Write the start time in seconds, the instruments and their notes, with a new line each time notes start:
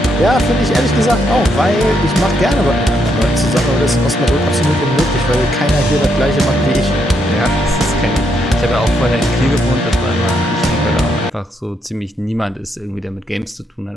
Already playing: clean electric guitar A#3 D4 A#4, string section D4 A#4 F5
0.03 fingered electric bass G1, distorted electric guitar G2 D3 G3 A#3 D4, clean electric guitar G2, string section G4, vibraphone D5, kick, ride
0.38 fingered electric bass G1, distorted electric guitar D3 G3 A#3 D4, clean electric guitar D3, kick, ride
0.73 fingered electric bass D2, distorted electric guitar G2 D3 G3 A#3 D4, clean electric guitar F3, vibraphone D5, snare, ride
0.92 distorted electric guitar G3 A#3 D4
1.10 fingered electric bass G1, clean electric guitar A#3, vibraphone C5, muted distorted electric guitar stroke, ride
1.27 distorted electric guitar G3 A#3 D4
1.45 fingered electric bass F2, clean electric guitar F4, vibraphone A#4, kick, ride
1.63 distorted electric guitar G3 A#3 D4
1.80 fingered electric bass G1, distorted electric guitar D3 G3 A#3 D4, clean electric guitar A#4, ride
2.16 fingered electric bass G1, distorted electric guitar G2 D3 G3 A#3 D4, clean electric guitar F4, vibraphone D5, snare, ride
2.33 distorted electric guitar G3 A#3 D4
2.51 fingered electric bass A1, clean electric guitar A#3, vibraphone F5, kick, ride
2.68 distorted electric guitar G3 A#3 D4
2.86 fingered electric bass A#1, distorted electric guitar A#2 D3 F3 A#3 D4, clean electric guitar A#2, string section F4 F5, vibraphone D5, kick, ride
3.04 snare
3.21 fingered electric bass A#1, distorted electric guitar D3 F3 A#3 D4, clean electric guitar D3, kick, ride
3.56 fingered electric bass A#1, distorted electric guitar A#2 D3 F3 A#3 D4, clean electric guitar F3, vibraphone A#4, snare, ride
3.74 distorted electric guitar F3 A#3 D4
3.92 clean electric guitar A#3, vibraphone D5, muted distorted electric guitar stroke, ride
4.09 distorted electric guitar F3 A#3 D4
4.27 fingered electric bass F2, clean electric guitar D4, vibraphone A#4, kick, ride
4.45 distorted electric guitar F3 A#3 D4
4.62 distorted electric guitar D3 F3 A#3 D4, clean electric guitar A#4, ride
4.97 fingered electric bass F1, distorted electric guitar A#2 D3 F3 A#3, clean electric guitar D4, vibraphone C5, snare, ride
5.02 distorted electric guitar D4
5.16 distorted electric guitar F3 A#3 D4
5.33 clean electric guitar A#3, vibraphone D5, ride
5.51 distorted electric guitar F3 A#3 D4
5.68 fingered electric bass G1, distorted electric guitar G2 D3 G3 A#3 D4, clean electric guitar G2, string section G4, vibraphone D5, kick, crash
6.03 fingered electric bass G1, distorted electric guitar D3 G3 A#3 D4, clean electric guitar D3, kick, ride
6.38 fingered electric bass D2, distorted electric guitar G2 D3 G3 A#3 D4, clean electric guitar F3, vibraphone D5, snare, ride
6.56 distorted electric guitar G3 A#3 D4
6.75 fingered electric bass G1, clean electric guitar A#3, vibraphone C5, muted distorted electric guitar stroke, ride
6.91 distorted electric guitar G3 A#3 D4
7.10 fingered electric bass F2, clean electric guitar D4, vibraphone A#4, kick, ride
7.27 distorted electric guitar G3 A#3 D4
7.44 fingered electric bass G1, distorted electric guitar D3 G3 A#3 D4, clean electric guitar A#4, ride
7.81 fingered electric bass G1, distorted electric guitar G2 D3 G3 A#3 D4, clean electric guitar D4, vibraphone D5, snare, ride
7.98 distorted electric guitar G3 A#3 D4
8.16 fingered electric bass F1, clean electric guitar A#3, vibraphone F5, kick, ride
8.34 distorted electric guitar G3 A#3 D4
8.51 fingered electric bass A#1, clean electric guitar A#2, distorted electric guitar A#2 D3 F3 A#3 D4, string section F4, vibraphone D5, kick, ride
8.87 fingered electric bass A#1, clean electric guitar D3, distorted electric guitar D3 F3 A#3 D4, kick, ride
9.22 fingered electric bass A#1, distorted electric guitar A#2 D3 F3 A#3 D4, clean electric guitar F3, vibraphone A#4, snare, ride
9.40 distorted electric guitar F3 A#3 D4
9.57 clean electric guitar A#3, vibraphone D5, muted distorted electric guitar stroke, ride
9.76 distorted electric guitar F3 A#3 D4
9.92 fingered electric bass F2, clean electric guitar D4, vibraphone A#4, kick, ride
10.11 distorted electric guitar F3 A#3 D4
10.28 distorted electric guitar D3 F3 A#3 D4, clean electric guitar A#4, ride
10.63 fingered electric bass D#2, distorted electric guitar A#2 D3 F3 A#3 D4, clean electric guitar D4, vibraphone C5, snare, ride
10.82 distorted electric guitar F3 A#3 D4
10.98 clean electric guitar A#3, vibraphone D5, kick, ride
11.17 distorted electric guitar F3 A#3 D4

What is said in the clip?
Ja, finde ich ehrlich gesagt auch, weil Ja. ich mache gerne was mit anderen Leuten zusammen, aber das ist in Osnabrück absolut unmöglich, weil keiner hier das gleiche macht wie ich. Ja, das, kenne ich. Ich habe ja auch vorher in Kiel gewohnt, das war immer anstrengend, weil da auch einfach so ziemlich niemand ist, irgendwie, der mit Games zu tun hat.